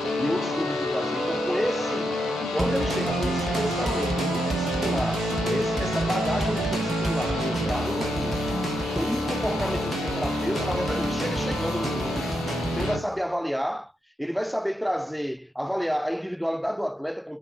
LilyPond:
<<
  \new Staff \with { instrumentName = "Lead electric guitar" } { \time 4/4 \key a \mixolydian \tempo 4 = 189 <a a'>4. <fis' fis''>4. <fis' fis''>8 <b b'>8~ | <b b'>2 <a a'>4. r8 | <a a'>4 <a a'>8 <f' f''>4. <f' f''>4 | <e' e''>2 <d' d''>4. r8 |
<a a'>2 <fis' fis''>4 <e' e''>8 <e' e''>8 | <e' e''>8 <d' d''>8 <cis' cis''>2 r4 | r1 | r1 |
r1 | r1 | r1 | }
  \new Staff \with { instrumentName = "Overdriven electric guitar" } { \clef bass \time 4/4 \key a \mixolydian r1 | r1 | <f, c f>8 <f, c f>8 <f, c f>8 <f, c f>8 <f, c f>8 <f, c f>8 <f, c f>8 <f, c f>8 | <f, c f>8 <f, c f>8 <f, c f>8 <f, c f>8 <f, c f>8 <f, c f>8 <f, c f>8 <a, e a>8 |
<a, e a>8 <a, e a>8 <a, e a>8 <a, e a>8 <a, e a>8 <a, e a>8 <a, e a>8 <a, e a>8 | <a, e a>8 <a, e a>8 <a, e a>8 <a, e a>8 <a, e a>8 <a, e a>8 <a, e a>8 <a, e a>8 | <d, a, d>4 <d, a, d>8 <d, a, d>8 <d, a, d>4 <d, a, d>8 <d, a, d>8 | <d, a, d>4 <d, a, d>8 <d, a, d>8 <d, a, d>4 <fis, cis fis>8 <fis, cis fis>8 |
<d, a, d>4 <d, a, d>8 <d, a, d>8 <d, a, d>4 <d, a, d>8 <d, a, d>8 | <d, a, d>4 <d, a, d>8 <d, a, d>8 <e, b, e>4 <e, b, e>8 <e, b, e>8 | <d, a, d>8 r2. r8 | }
  \new Staff \with { instrumentName = "Distorted electric guitar" } { \clef bass \time 4/4 \key a \mixolydian <d, a, d>8 <d, a, d>8 <d, a, d>8 <d, a, d>8 <d, a, d>8 <d, a, d>8 <d, a, d>8 <d, a, d>8 | <d, a, d>8 <d, a, d>8 <d, a, d>8 <d, a, d>8 <d, a, d>8 <d, a, d>8 <d, a, d>8 <g, d g>8 | <f, c f>8 <f, c f>8 <f, c f>8 <f, c f>8 <f, c f>8 <f, c f>8 <f, c f>8 <f, c f>8 | <f, c f>8 <f, c f>8 <f, c f>8 <f, c f>8 <f, c f>8 <f, c f>8 <f, c f>8 <a, e a>8 |
<a, e a>8 <a, e a>8 <a, e a>8 <a, e a>8 <a, e a>8 <a, e a>8 <a, e a>8 <a, e a>8 | <a, e a>8 <a, e a>8 <a, e a>8 <a, e a>8 <a, e a>8 <a, e a>8 <a, e a>8 <a, e a>8 | <d, a, d>4 <d, a, d>8 <d, a, d>8 <d, a, d>4 <d, a, d>8 <d, a, d>8 | <d, a, d>4 <d, a, d>8 <d, a, d>8 <d, a, d>4 <fis, cis fis>8 <fis, cis fis>8 |
<d, a, d>4 <d, a, d>8 <d, a, d>8 <d, a, d>4 <d, a, d>8 <d, a, d>8 | <d, a, d>4 <d, a, d>8 <d, a, d>8 <e, b, e>4 <e, b, e>8 <e, b, e>8 | <d, a, d>8 r2. r8 | }
  \new Staff \with { instrumentName = "Picked electric bass" } { \clef bass \time 4/4 \key a \mixolydian r1 | r1 | f,,8 c,8 f,,8 f,,8 f,,8 f,,8 d,,8 a,,8 | f,,8 c,8 f,,8 f,,8 f,,8 f,,8 d,,8 a,,8 |
a,,8 e,,8 a,,8 a,,8 a,,8 a,,8 g,,8 cis,8 | a,,8 e,,8 a,,8 a,,8 a,,8 a,,8 g,,8 cis,8 | d,,4 d,,4 d,,8 b,,8 a,,8 d,8 | d,,8 d,,8 d,,8 a,,8 d,,8 d,,8 fis,,8 fis,,8 |
d,,4 d,,4 d,,8 b,,8 a,,8 d,8 | d,,8 d,,8 d,,8 fis,,8 e,,8 e,,8 e,,8 cis,8 | d,,8 r2. r8 | }
  \new DrumStaff \with { instrumentName = "Drums" } \drummode { \time 4/4 r4 r4 r4 r4 | r4 r4 r4 r4 | <cymc bd>8 cymc16 bd16 <cymc sn>8 cymc8 <cymc bd>8 cymc16 bd16 <cymc sn>8 cymc8 | <cymc bd>8 cymc16 bd16 <cymc sn>8 cymc8 <cymc bd>8 cymc16 bd16 <cymc sn>8 <cymc bd>8 |
cymc8 cymc16 bd16 <cymc sn>8 cymc8 <cymc bd>8 cymc16 bd16 <cymc sn>8 cymc8 | <cymc bd>8 cymc16 bd16 <cymc sn>8 cymc8 <cymc bd>8 cymc16 bd16 sn8 sn8 | <hho bd>8 hho8 <hho sn>8 <hho bd>8 <hho bd>8 <hho bd>8 <hho sn>8 <hho bd>8 | <hho bd>8 hho8 <hho sn>8 <hho bd>8 <hho bd>8 <hho bd>8 <hho sn>8 <hho bd>8 |
<hho bd>8 hho8 <hho sn>8 <hho bd>8 <hho bd>8 <hho bd>8 <hho sn>8 <hho bd>8 | <hho bd>8 hho8 <hho sn>8 <hho bd>8 <hho bd>8 <hho bd>8 <hho sn>8 <hho bd>8 | <cymc bd>4 r4 r4 r4 | }
>>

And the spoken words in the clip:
em outros clubes do Brasil. Então, com esse, quando ele chega com esse pensamento multidisciplinar essa bagagem multidisciplinar que eu trago no curso. Então, o comportamento do fisioterapeuta, na verdade, ele chega chegando no clube. Então, ele vai saber avaliar, ele vai saber trazer, avaliar a individualidade do atleta com